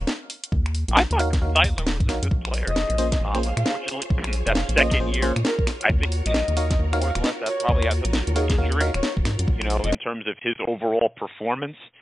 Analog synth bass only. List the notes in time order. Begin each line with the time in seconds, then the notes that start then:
0.52 D#2
0.88 A#1
1.11 D#2
1.42 D#2
1.78 D#1
2.00 G#2
2.09 A#1
2.23 F#2
2.31 A#1
2.67 F1
2.90 A#1
3.21 A#1
3.57 A#2
4.10 A#1
4.47 F1
4.69 A#1
5.00 A#1
5.36 A#2
5.90 D#2
6.26 A#1
6.48 D#2
6.79 D#2
7.15 D#1
7.69 D#2
8.05 A#1
8.27 D#2
8.58 D#2
8.94 D#1
9.17 D#1
9.25 G#2
9.39 F#2
9.48 A#1
9.84 F1